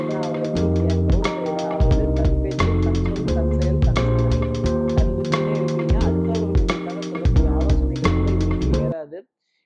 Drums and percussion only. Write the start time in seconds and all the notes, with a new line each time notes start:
0.10 closed hi-hat
0.23 closed hi-hat
0.44 closed hi-hat
0.57 closed hi-hat
0.76 closed hi-hat
0.90 closed hi-hat
1.10 kick, closed hi-hat
1.24 cross-stick, closed hi-hat
1.46 closed hi-hat
1.59 closed hi-hat
1.80 kick, closed hi-hat
1.91 kick, closed hi-hat
2.17 closed hi-hat
2.25 kick, closed hi-hat
2.51 closed hi-hat
2.59 cross-stick, closed hi-hat
2.83 closed hi-hat
2.95 closed hi-hat
3.16 closed hi-hat
3.28 closed hi-hat
3.62 closed hi-hat
3.82 kick, closed hi-hat
3.96 cross-stick, closed hi-hat
4.19 closed hi-hat
4.31 closed hi-hat
4.54 closed hi-hat
4.66 closed hi-hat
4.89 closed hi-hat
4.98 kick, closed hi-hat
5.25 closed hi-hat
5.32 cross-stick, closed hi-hat
5.55 closed hi-hat
5.68 closed hi-hat
5.89 kick, closed hi-hat
6.01 closed hi-hat
6.35 closed hi-hat
6.55 kick, closed hi-hat
6.69 cross-stick, closed hi-hat
6.90 closed hi-hat
7.03 closed hi-hat
7.25 kick, closed hi-hat
7.36 kick, closed hi-hat
7.61 closed hi-hat
7.70 kick, closed hi-hat
7.96 closed hi-hat
8.04 cross-stick, closed hi-hat
8.28 closed hi-hat
8.41 closed hi-hat
8.62 closed hi-hat
8.74 closed hi-hat